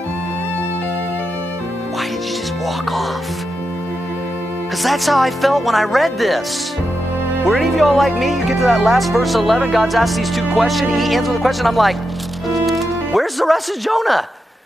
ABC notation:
X:1
M:4/4
L:1/16
Q:1/4=74
K:F
V:1 name="Violin"
a4 f2 d2 c6 B2 | A12 c2 d2 | c6 f2 g3 f e4 | d8- d2 z2 e2 f d |]
V:2 name="Cello"
F2 A6 G2 F2 A2 G2 | F12 C2 D2 | C6 F2 G3 F E4 | D8- D2 z2 E2 F D |]
V:3 name="Grand piano"
(3F,,2 C2 F2 (3c2 F2 C2 (3B,,2 D2 [FB]2 (3E,,2 C2 [Gc]2 | (3F,,2 C2 F2 (3c2 F2 C2 (3C,2 C2 F2 (3c2 F2 C2 | [F,,,F,,]4 [CFA]4 [F,,,F,,]4 [CFA]4 | [F,,,F,,]4 [B,FB]4 [F,,,F,,]4 [B,FB]4 |]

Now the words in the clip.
Why did you just walk off? Because that's how I felt when I read this. Were any of y'all like me? You get to that last verse 11, God's asked these two questions. He ends with a question. I'm like, where's the rest of Jonah?